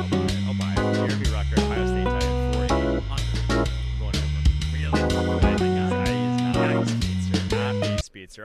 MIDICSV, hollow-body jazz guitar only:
0, 0, Header, 1, 2, 480
1, 0, Start_track
1, 0, Tempo, 480769
1, 764, Time_signature, 4, 2, 24, 8
1, 7998, End_track
2, 0, Start_track
2, 0, Title_t, "Hollow-body jazz guitar"
2, 0, Program_c, 0, 26
2, 118, Note_on_c, 0, 51, 56
2, 122, Note_on_c, 0, 55, 66
2, 127, Note_on_c, 0, 61, 74
2, 131, Note_on_c, 0, 66, 65
2, 264, Note_off_c, 0, 51, 0
2, 267, Note_off_c, 0, 55, 0
2, 269, Note_off_c, 0, 61, 0
2, 271, Note_off_c, 0, 66, 0
2, 1573, Note_on_c, 0, 56, 67
2, 1578, Note_on_c, 0, 68, 74
2, 1724, Note_off_c, 0, 68, 0
2, 1725, Note_off_c, 0, 56, 0
2, 1760, Note_on_c, 0, 54, 64
2, 1760, Note_on_c, 0, 66, 65
2, 2053, Note_off_c, 0, 66, 0
2, 2055, Note_off_c, 0, 54, 0
2, 2055, Note_on_c, 0, 71, 95
2, 2063, Note_on_c, 0, 59, 73
2, 2650, Note_off_c, 0, 71, 0
2, 2653, Note_off_c, 0, 59, 0
2, 5424, Note_on_c, 0, 56, 62
2, 5427, Note_on_c, 0, 68, 76
2, 5570, Note_off_c, 0, 68, 0
2, 5571, Note_off_c, 0, 56, 0
2, 5596, Note_on_c, 0, 66, 82
2, 5601, Note_on_c, 0, 54, 59
2, 5893, Note_off_c, 0, 66, 0
2, 5896, Note_off_c, 0, 54, 0
2, 5899, Note_on_c, 0, 59, 69
2, 5905, Note_on_c, 0, 71, 77
2, 6493, Note_off_c, 0, 59, 0
2, 6493, Note_off_c, 0, 71, 0
2, 7511, Note_on_c, 0, 71, 74
2, 7809, Note_on_c, 0, 75, 101
2, 7811, Note_off_c, 0, 71, 0
2, 7998, Note_off_c, 0, 75, 0
2, 7998, End_track
0, 0, End_of_file